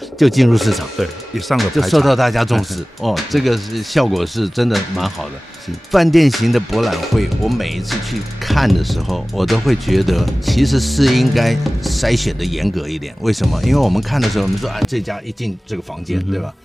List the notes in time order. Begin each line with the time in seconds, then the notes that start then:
0.02 snare, closed hi-hat
0.12 snare
0.21 snare, closed hi-hat
0.32 snare
0.41 snare, closed hi-hat
0.52 snare
0.61 snare
0.71 snare
0.81 closed hi-hat, crash
1.00 closed hi-hat
1.11 closed hi-hat
1.20 closed hi-hat
1.40 closed hi-hat
1.60 clap, closed hi-hat
1.79 closed hi-hat
1.85 closed hi-hat
1.90 closed hi-hat
1.94 closed hi-hat
1.99 closed hi-hat
2.39 closed hi-hat
2.58 closed hi-hat
2.63 closed hi-hat
2.69 closed hi-hat
2.73 closed hi-hat
2.78 closed hi-hat
2.98 closed hi-hat
3.17 clap, closed hi-hat
3.37 closed hi-hat
3.57 closed hi-hat
3.63 closed hi-hat
3.70 closed hi-hat
3.77 open hi-hat
3.96 closed hi-hat
4.16 closed hi-hat
4.27 closed hi-hat
4.36 closed hi-hat
4.55 closed hi-hat
4.75 clap, closed hi-hat
4.95 closed hi-hat
5.00 closed hi-hat
5.06 closed hi-hat
5.10 closed hi-hat
5.15 closed hi-hat
5.54 closed hi-hat
5.74 closed hi-hat
5.84 closed hi-hat
5.94 closed hi-hat
6.13 closed hi-hat
6.33 clap, closed hi-hat
6.53 closed hi-hat
6.73 snare, closed hi-hat
6.83 snare
6.92 snare, open hi-hat
7.03 snare
7.12 D1, kick, closed hi-hat
7.32 D1, kick, closed hi-hat
7.42 closed hi-hat
7.52 closed hi-hat
7.71 closed hi-hat
7.91 clap, closed hi-hat
8.11 closed hi-hat
8.16 closed hi-hat
8.21 closed hi-hat
8.26 closed hi-hat
8.31 closed hi-hat
8.50 A1, kick
8.70 D1, kick, closed hi-hat
8.90 D1, kick, closed hi-hat
8.95 closed hi-hat
9.00 closed hi-hat
9.05 closed hi-hat
9.09 closed hi-hat
9.29 closed hi-hat
9.49 clap, closed hi-hat
9.59 F1
9.69 closed hi-hat
9.88 D1, closed hi-hat
9.95 closed hi-hat
10.02 closed hi-hat
10.08 F1, kick, open hi-hat
10.19 D1, kick
10.28 G1, kick, closed hi-hat
10.48 D2, kick, closed hi-hat
10.58 closed hi-hat
10.67 closed hi-hat
10.87 closed hi-hat
11.07 D3, clap, closed hi-hat
11.27 closed hi-hat
11.32 closed hi-hat
11.37 closed hi-hat
11.42 closed hi-hat
11.46 closed hi-hat
11.66 G1, kick
11.86 G1, kick, closed hi-hat
12.06 closed hi-hat
12.16 closed hi-hat
12.25 closed hi-hat
12.45 closed hi-hat
13.44 D1, kick, closed hi-hat, crash
13.63 D1, kick, closed hi-hat
13.74 closed hi-hat
13.83 closed hi-hat
14.03 closed hi-hat
14.23 clap, closed hi-hat
14.42 closed hi-hat
14.48 closed hi-hat
14.53 closed hi-hat
14.58 closed hi-hat
14.62 closed hi-hat
14.82 A1, kick